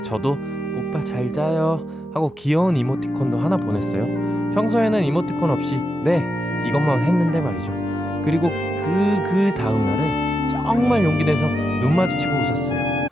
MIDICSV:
0, 0, Header, 1, 6, 480
1, 0, Start_track
1, 0, Key_signature, -2, "major"
1, 0, Tempo, 825309
1, 57, Time_signature, 6, 3, 24, 8
1, 1497, Tempo, 791557
1, 2457, Tempo, 785340
1, 4377, Tempo, 753769
1, 5817, Tempo, 806452
1, 6777, Tempo, 756620
1, 7990, End_track
2, 0, Start_track
2, 0, Title_t, "Trumpet section"
2, 0, Program_c, 0, 61
2, 54, Note_on_c, 0, 67, 63
2, 1258, Note_off_c, 0, 67, 0
2, 1493, Note_on_c, 0, 67, 71
2, 1718, Note_off_c, 0, 67, 0
2, 1739, Note_on_c, 0, 65, 63
2, 2209, Note_on_c, 0, 72, 79
2, 2216, Note_off_c, 0, 65, 0
2, 2455, Note_off_c, 0, 72, 0
2, 2459, Note_on_c, 0, 70, 67
2, 2932, Note_on_c, 0, 69, 86
2, 2935, Note_off_c, 0, 70, 0
2, 3637, Note_off_c, 0, 69, 0
2, 3648, Note_on_c, 0, 70, 87
2, 4367, Note_on_c, 0, 67, 81
2, 4375, Note_off_c, 0, 70, 0
2, 4616, Note_on_c, 0, 65, 78
2, 4619, Note_off_c, 0, 67, 0
2, 5098, Note_on_c, 0, 72, 97
2, 5103, Note_off_c, 0, 65, 0
2, 5335, Note_off_c, 0, 72, 0
2, 5349, Note_on_c, 0, 70, 79
2, 5816, Note_on_c, 0, 69, 105
2, 5820, Note_off_c, 0, 70, 0
2, 6541, Note_on_c, 0, 74, 96
2, 6545, Note_off_c, 0, 69, 0
2, 7008, Note_on_c, 0, 75, 97
2, 7014, Note_off_c, 0, 74, 0
2, 7244, Note_on_c, 0, 77, 110
2, 7249, Note_off_c, 0, 75, 0
2, 7633, Note_off_c, 0, 77, 0
2, 7741, Note_on_c, 0, 80, 103
2, 7977, Note_off_c, 0, 80, 0
2, 7990, End_track
3, 0, Start_track
3, 0, Title_t, "French horn section"
3, 0, Program_c, 1, 60
3, 58, Note_on_c, 1, 67, 46
3, 716, Note_off_c, 1, 67, 0
3, 779, Note_on_c, 1, 72, 53
3, 1001, Note_off_c, 1, 72, 0
3, 1014, Note_on_c, 1, 70, 42
3, 1256, Note_on_c, 1, 68, 35
3, 1258, Note_off_c, 1, 70, 0
3, 1495, Note_off_c, 1, 68, 0
3, 1504, Note_on_c, 1, 62, 55
3, 3631, Note_off_c, 1, 62, 0
3, 3641, Note_on_c, 1, 62, 54
3, 4357, Note_off_c, 1, 62, 0
3, 4368, Note_on_c, 1, 58, 63
3, 5709, Note_off_c, 1, 58, 0
3, 5817, Note_on_c, 1, 60, 70
3, 6042, Note_on_c, 1, 62, 64
3, 6046, Note_off_c, 1, 60, 0
3, 6295, Note_off_c, 1, 62, 0
3, 6307, Note_on_c, 1, 60, 68
3, 6545, Note_off_c, 1, 60, 0
3, 6553, Note_on_c, 1, 58, 73
3, 7239, Note_off_c, 1, 58, 0
3, 7247, Note_on_c, 1, 58, 85
3, 7948, Note_off_c, 1, 58, 0
3, 7966, Note_on_c, 1, 58, 82
3, 7990, Note_off_c, 1, 58, 0
3, 7990, End_track
4, 0, Start_track
4, 0, Title_t, "Trombone section"
4, 0, Program_c, 2, 61
4, 0, Note_on_c, 2, 56, 60
4, 55, Note_on_c, 2, 55, 47
4, 59, Note_off_c, 2, 56, 0
4, 1303, Note_off_c, 2, 55, 0
4, 1492, Note_on_c, 2, 62, 66
4, 2189, Note_off_c, 2, 62, 0
4, 2206, Note_on_c, 2, 67, 70
4, 2929, Note_on_c, 2, 65, 57
4, 2930, Note_off_c, 2, 67, 0
4, 3162, Note_on_c, 2, 62, 57
4, 3168, Note_off_c, 2, 65, 0
4, 3398, Note_on_c, 2, 60, 51
4, 3405, Note_off_c, 2, 62, 0
4, 3637, Note_on_c, 2, 62, 65
4, 3647, Note_off_c, 2, 60, 0
4, 3884, Note_off_c, 2, 62, 0
4, 3890, Note_on_c, 2, 65, 67
4, 4132, Note_on_c, 2, 63, 66
4, 4135, Note_off_c, 2, 65, 0
4, 4370, Note_off_c, 2, 63, 0
4, 4370, Note_on_c, 2, 62, 74
4, 5094, Note_on_c, 2, 67, 84
4, 5103, Note_off_c, 2, 62, 0
4, 5811, Note_off_c, 2, 67, 0
4, 5811, Note_on_c, 2, 66, 74
4, 6048, Note_off_c, 2, 66, 0
4, 6050, Note_on_c, 2, 62, 68
4, 6226, Note_off_c, 2, 62, 0
4, 6301, Note_on_c, 2, 60, 74
4, 6542, Note_off_c, 2, 60, 0
4, 6549, Note_on_c, 2, 58, 80
4, 7246, Note_on_c, 2, 62, 101
4, 7255, Note_off_c, 2, 58, 0
4, 7990, Note_off_c, 2, 62, 0
4, 7990, End_track
5, 0, Start_track
5, 0, Title_t, "Euphonium"
5, 0, Program_c, 3, 58
5, 60, Note_on_c, 3, 51, 47
5, 1282, Note_off_c, 3, 51, 0
5, 1503, Note_on_c, 3, 55, 62
5, 2934, Note_on_c, 3, 53, 54
5, 2943, Note_off_c, 3, 55, 0
5, 3649, Note_off_c, 3, 53, 0
5, 3652, Note_on_c, 3, 53, 66
5, 3897, Note_on_c, 3, 51, 62
5, 3906, Note_off_c, 3, 53, 0
5, 4133, Note_on_c, 3, 53, 64
5, 4143, Note_off_c, 3, 51, 0
5, 4381, Note_on_c, 3, 55, 64
5, 4391, Note_off_c, 3, 53, 0
5, 5105, Note_off_c, 3, 55, 0
5, 5109, Note_on_c, 3, 57, 69
5, 6349, Note_off_c, 3, 57, 0
5, 6548, Note_on_c, 3, 55, 62
5, 7229, Note_off_c, 3, 55, 0
5, 7260, Note_on_c, 3, 50, 86
5, 7990, Note_off_c, 3, 50, 0
5, 7990, End_track
6, 0, Start_track
6, 0, Title_t, "Tuba"
6, 0, Program_c, 4, 58
6, 55, Note_on_c, 4, 39, 48
6, 1280, Note_off_c, 4, 39, 0
6, 1496, Note_on_c, 4, 34, 53
6, 2933, Note_on_c, 4, 29, 59
6, 2942, Note_off_c, 4, 34, 0
6, 3644, Note_off_c, 4, 29, 0
6, 3648, Note_on_c, 4, 34, 60
6, 4361, Note_off_c, 4, 34, 0
6, 4373, Note_on_c, 4, 31, 58
6, 5620, Note_off_c, 4, 31, 0
6, 5819, Note_on_c, 4, 38, 75
6, 6550, Note_on_c, 4, 31, 79
6, 6559, Note_off_c, 4, 38, 0
6, 7255, Note_off_c, 4, 31, 0
6, 7257, Note_on_c, 4, 29, 78
6, 7990, Note_off_c, 4, 29, 0
6, 7990, End_track
0, 0, End_of_file